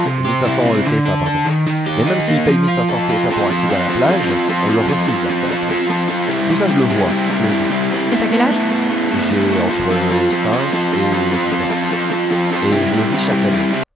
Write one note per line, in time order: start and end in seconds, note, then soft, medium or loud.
0.06 0.86 C3 medium
0.25 0.86 G4 medium
0.45 0.86 E4 medium
0.65 0.86 C4 medium
0.86 1.46 D3 medium
1.06 1.47 D4 medium
1.26 1.47 A4 medium
1.46 1.65 D#3 medium
1.67 2.47 D#3 medium
1.86 2.47 G4 medium
2.07 2.47 D#4 medium
2.28 2.48 A#3 medium
2.48 3.28 F3 medium
2.68 3.08 F4 medium
2.89 3.29 A4 medium
3.09 3.29 F4 medium
3.30 3.49 F3 medium
3.30 3.50 C4 medium
3.30 3.50 F4 loud
3.30 3.50 A4 loud
3.49 3.69 F3 medium
3.49 3.69 C4 medium
3.49 3.70 F4 medium
3.49 3.70 A4 medium
3.70 3.88 F3 loud
3.70 3.89 C4 loud
3.70 3.89 F4 loud
3.70 3.89 A4 loud
3.89 4.07 F3 medium
3.89 4.08 C4 medium
3.89 4.08 F4 medium
3.89 4.09 A4 medium
4.08 4.28 F3 loud
4.08 4.29 C4 loud
4.08 4.29 F4 loud
4.08 4.30 A4 loud
4.29 4.47 F3 medium
4.29 4.48 C4 medium
4.29 4.48 F4 medium
4.29 4.48 A4 medium
4.48 4.67 F3 loud
4.48 4.68 C4 loud
4.48 4.67 F4 loud
4.48 4.68 A4 loud
4.68 4.86 F3 medium
4.68 4.87 C4 medium
4.68 4.88 F4 medium
4.68 4.88 A4 medium
4.88 5.06 F3 medium
4.88 5.08 C4 medium
4.88 5.07 F4 medium
4.88 5.07 A4 medium
5.07 5.28 F3 medium
5.07 5.29 C4 medium
5.07 5.29 F4 medium
5.07 5.29 A4 medium
5.29 5.48 F3 loud
5.29 5.49 C4 loud
5.29 5.49 F4 loud
5.29 5.49 A4 loud
5.49 5.69 F3 medium
5.49 5.69 C4 medium
5.49 5.69 F4 medium
5.49 5.70 A4 medium
5.70 5.88 F3 medium
5.70 5.89 C4 loud
5.70 5.89 F4 loud
5.70 5.89 A4 loud
5.89 6.07 F3 medium
5.89 6.07 C4 medium
5.89 6.08 F4 medium
5.89 6.08 A4 medium
6.08 6.28 F3 loud
6.08 6.27 C4 loud
6.08 6.29 F4 loud
6.08 6.29 A4 loud
6.28 6.48 C3 loud
6.28 6.49 G3 medium
6.28 6.49 C4 loud
6.28 6.51 E4 loud
6.28 6.50 G4 loud
6.50 6.68 C3 medium
6.50 6.69 G3 loud
6.50 6.69 C4 medium
6.50 6.70 E4 loud
6.50 6.70 G4 medium
6.69 6.89 C3 medium
6.69 6.89 G3 medium
6.69 6.90 C4 medium
6.69 6.91 E4 medium
6.69 6.90 G4 medium
6.90 7.08 C3 loud
6.90 7.09 G3 loud
6.90 7.09 C4 loud
6.90 7.11 E4 loud
6.90 7.10 G4 loud
7.09 7.28 C3 medium
7.09 7.28 G3 medium
7.09 7.29 C4 medium
7.09 7.30 E4 loud
7.09 7.30 G4 medium
7.29 7.49 C3 medium
7.29 7.50 G3 medium
7.29 7.49 C4 loud
7.29 7.50 E4 loud
7.29 7.50 G4 loud
7.50 7.69 C3 medium
7.50 7.69 G3 medium
7.50 7.69 C4 medium
7.50 7.70 E4 loud
7.50 7.71 G4 loud
7.70 7.90 C3 loud
7.70 7.91 G3 loud
7.70 7.91 C4 loud
7.70 7.92 E4 loud
7.70 7.92 G4 loud
7.91 8.10 C3 medium
7.91 8.11 G3 medium
7.91 8.11 C4 medium
7.91 8.11 E4 medium
7.91 8.11 G4 medium
8.12 8.30 A3 medium
8.12 8.31 B3 medium
8.12 8.31 E4 medium
8.12 8.32 A4 medium
8.31 8.51 A3 medium
8.31 8.51 B3 medium
8.31 8.51 E4 medium
8.31 8.53 A4 medium
8.51 8.70 A3 medium
8.51 8.70 B3 loud
8.51 8.70 E4 loud
8.51 8.72 A4 loud
8.70 8.90 A3 medium
8.70 8.90 B3 medium
8.70 8.90 E4 medium
8.70 8.91 A4 loud
8.90 9.10 A3 medium
8.90 9.10 B3 medium
8.90 9.10 E4 loud
8.90 9.11 A4 medium
9.11 9.31 A3 medium
9.11 9.30 B3 medium
9.11 9.31 E4 medium
9.11 9.32 A4 medium
9.31 9.50 A3 loud
9.31 9.50 B3 loud
9.31 9.50 E4 loud
9.31 9.52 A4 loud
9.51 9.69 A3 medium
9.51 9.69 B3 medium
9.51 9.70 E4 medium
9.51 9.71 A4 medium
9.69 9.90 F3 medium
9.69 9.91 C4 medium
9.69 9.91 F4 loud
9.69 9.91 A4 loud
9.91 10.10 F3 medium
9.91 10.10 C4 medium
9.91 10.11 F4 medium
9.91 10.11 A4 medium
10.11 10.31 F3 loud
10.11 10.32 C4 loud
10.11 10.32 F4 loud
10.11 10.32 A4 loud
10.32 10.52 F3 medium
10.32 10.52 C4 medium
10.32 10.52 F4 medium
10.32 10.52 A4 medium
10.53 10.71 F3 medium
10.53 10.72 C4 loud
10.53 10.73 F4 medium
10.53 10.73 A4 loud
10.72 10.91 F3 medium
10.72 10.93 C4 medium
10.72 10.92 F4 medium
10.72 10.92 A4 loud
10.92 11.11 F3 loud
10.92 11.12 C4 loud
10.92 11.12 F4 loud
10.92 11.12 A4 loud
11.12 11.31 F3 medium
11.12 11.32 C4 medium
11.12 11.31 F4 medium
11.12 11.31 A4 medium
11.32 11.50 F3 medium
11.32 11.51 C4 medium
11.32 11.51 F4 loud
11.32 11.51 A4 medium
11.51 11.69 F3 medium
11.51 11.70 C4 medium
11.51 11.70 F4 medium
11.51 11.70 A4 medium
11.70 11.90 F3 loud
11.70 11.92 C4 loud
11.70 11.91 F4 loud
11.70 11.91 A4 loud
11.91 12.09 F3 medium
11.91 12.09 C4 medium
11.91 12.09 F4 medium
11.91 12.10 A4 loud
12.10 12.30 F3 medium
12.10 12.29 C4 medium
12.10 12.30 F4 loud
12.10 12.31 A4 loud
12.31 12.50 F3 medium
12.31 12.50 C4 medium
12.31 12.51 F4 medium
12.31 12.52 A4 loud
12.51 12.71 F3 medium
12.51 12.71 C4 loud
12.51 12.71 F4 loud
12.51 12.72 A4 loud
12.71 12.91 C3 medium
12.71 12.91 G3 loud
12.71 12.92 C4 medium
12.71 12.92 E4 loud
12.71 12.93 G4 loud
12.92 13.12 C3 loud
12.92 13.12 G3 medium
12.92 13.12 C4 medium
12.92 13.13 E4 medium
12.92 13.13 G4 loud
13.13 13.30 C3 medium
13.13 13.31 G3 medium
13.13 13.31 C4 medium
13.13 13.31 E4 medium
13.13 13.31 G4 medium
13.31 13.51 C3 loud
13.31 13.52 G3 loud
13.31 13.52 C4 loud
13.31 13.52 E4 loud
13.31 13.53 G4 loud
13.52 13.71 C3 medium
13.52 13.71 G3 medium
13.52 13.72 C4 medium
13.52 13.72 E4 loud
13.52 13.73 G4 loud
13.72 13.84 C3 loud
13.72 13.84 G3 loud
13.72 13.84 C4 loud
13.72 13.84 E4 loud
13.72 13.84 G4 loud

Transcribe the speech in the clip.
1500 euh, CFA, pardon. Mais même s'ils payent 1500 CFA pour accéder à la plage, on leur refuse l'accès à la plage. Tout ça, je le vois, je le vis. Et t'as quel âge? J'ai entre 5 et 10 ans. Et je le vis chaque année,